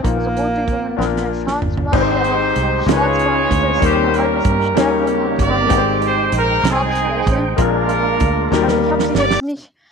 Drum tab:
CC |------------|x-----------|------------|------------|
HH |x-x-x-------|--x-x-x-x-x-|x-x-x-x-x-x-|x-x-x-x-x-x-|
SD |------oo-o--|------o-----|------o-----|------o-----|
FT |----------oo|------------|------------|------------|
BD |o---o-------|o---------o-|o---o-----o-|o---------o-|

CC |------------|
HH |x-x-x-------|
SD |------oo-ooo|
FT |------------|
BD |o---o-------|